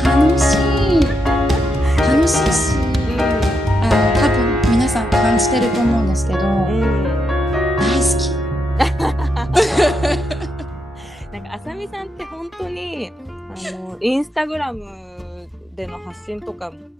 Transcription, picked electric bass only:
X:1
M:4/4
L:1/16
Q:1/4=124
K:Db
V:1 name="Picked electric bass" clef=bass
D,,3 D,,3 A,,,6 C,,2 D,,2 | E,,3 E,,3 B,,,6 E,,2 =G,,,2 | A,,,2 A,,,2 z2 A,,,2 z2 A,,,2 z4 | D,,6 D,,4 D,,6 |
D,,6 D,,4 D,,4 C,,2 | D,,16- | D,,16 |]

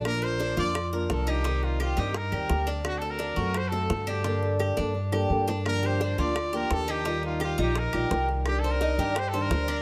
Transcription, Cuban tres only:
X:1
M:4/4
L:1/8
Q:1/4=171
K:Gm
V:1 name="Cuban tres"
D B D F2 B2 E | E2 G E2 G2 D- | D A D ^F2 A2 D | D2 G D2 G2 D |
z G D F2 G2 E | E2 G E2 G2 z | z c E G2 c2 D |]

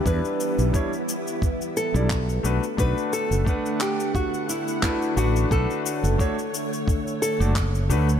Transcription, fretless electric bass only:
X:1
M:4/4
L:1/16
Q:"Swing 16ths" 1/4=88
K:Bm
V:1 name="Fretless electric bass" clef=bass
E,, z2 B,,, z6 z B,,,3 B,,, z | B,,, z2 F,,, z8 z2 A,,,2 | B,,, z2 F,,, z6 z F,,,3 D,,2 |]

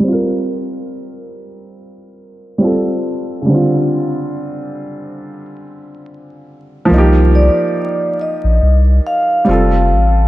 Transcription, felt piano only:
X:1
M:4/4
L:1/8
Q:"Swing 16ths" 1/4=70
K:Cm
V:1 name="Felt piano"
[G,CFB]6 [G,CF=A]2 | [_D,=D,G,CF]8 | [F,B,EG]6 [G,CF=A]2 |]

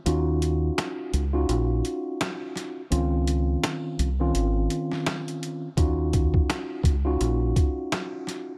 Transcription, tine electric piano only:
X:1
M:4/4
L:1/16
Q:"Swing 16ths" 1/4=84
K:Ebdor
V:1 name="Tine electric piano"
[DEFG]6 z [DEFG]8 z | [E,CDF]6 z [E,CDF]8 z | [DEFG]6 z [DEFG]8 z |]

